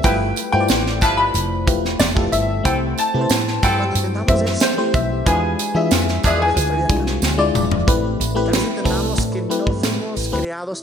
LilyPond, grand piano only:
\new Staff \with { instrumentName = "Grand piano" } { \time 4/4 \key g \major \tempo 4 = 92 g''8. g''8. a''16 b''4~ b''16 d''8 e''8 | g''8 a''4 g''4 e''8 c''8 e''8 | gis''8. e''8. e''16 gis''4.~ gis''16 r8 | r1 | }